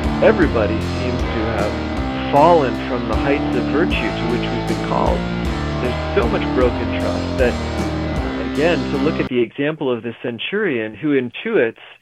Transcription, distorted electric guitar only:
\new Staff \with { instrumentName = "Distorted electric guitar" } { \clef bass \time 4/4 \key d \minor \tempo 4 = 78 <d, a, d>8 <f, c f>4 <ees, bes, ees>4 <c g c'>4. | <d, a, d>4 <a, e a>4. <bes, f bes>8 <d, a, d>8 <ees, bes, ees>8 | <d, a, d>8 <f, c f>4 <ees, bes, ees>4 <c g c'>4. | }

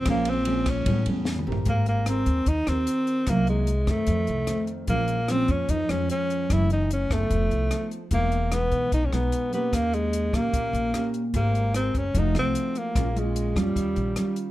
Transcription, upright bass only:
\new Staff \with { instrumentName = "Upright bass" } { \clef bass \time 4/4 \key aes \major \tempo 4 = 149 bes,,2 a,,8 e,4 a,,8 | aes,,4. ees,8 ees,8 ees,8 r4 | c,4. ges,8 f,8 c,8 r4 | bes,,4. f,8 f,8 f,8 r4 |
ges,,4. ges,,8 f,,8 c,8 r4 | e,,4. b,,8 b,,8 b,,8 r4 | ees,4. bes,,8 bes,,8 bes,,8 r4 | aes,,4. ges,,8 f,,8 c,8 r4 |
bes,,4. f,8 ees,8 bes,,8 r4 | }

